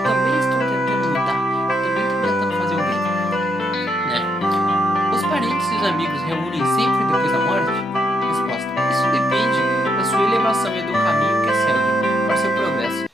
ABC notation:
X:1
M:4/4
L:1/16
Q:1/4=110
K:C
V:1 name="Melodica"
c4 B4 G4 c4 | B2 B2 d4 B2 B2 A4 | G6 F8 z2 | G4 B4 A2 G4 z2 |
d4 c4 A2 G4 z2 | d4 c4 c2 c4 z2 |]
V:2 name="Clean electric guitar"
[C,G,E]2 G,2 E2 G,2 E4 E2 G,2 | G,,2 F,2 C D F,2 D2 A, B, D2 F,2 | G,,2 F,2 D2 F,2 D2 B,2 D2 F,2 | C,2 G,2 E2 B,2 G,2 E2 B,2 E2 |
C,2 G,2 E2 B,2 G,2 E2 B,2 E2 | A,,2 G,2 E2 C2 G,2 E2 C2 E2 |]